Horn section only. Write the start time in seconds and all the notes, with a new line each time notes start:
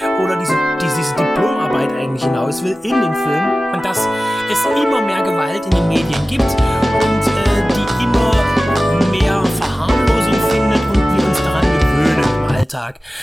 Already playing: C#4 E4 A4
0.50 F#4 A4 C5
0.74 C5
0.92 B4
1.15 A4
1.36 A3 C4 F#4
2.90 G4
3.09 B3 E4 G4
3.77 E4 B4
4.82 C#4 E4 A4
5.26 C#4 E4 A4
6.40 C#4 E4 A4
7.46 B3 D4 G#4
7.71 D4 E4 B4
8.32 B4 D5
8.58 C#5
8.77 B4 D5
9.89 C#4 E4 A4
10.95 D4 F#4 A4
11.19 F#4 A4 C#5
11.62 F#4 A4 D5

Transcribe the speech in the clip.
oder diese, die, diese Diplomarbeit eigentlich hinaus will in dem Film und dass es immer mehr Gewalt in den Medien gibt und äh, die immer mehr Verharmlosung findet und wir uns daran gewöhnen im Alltag.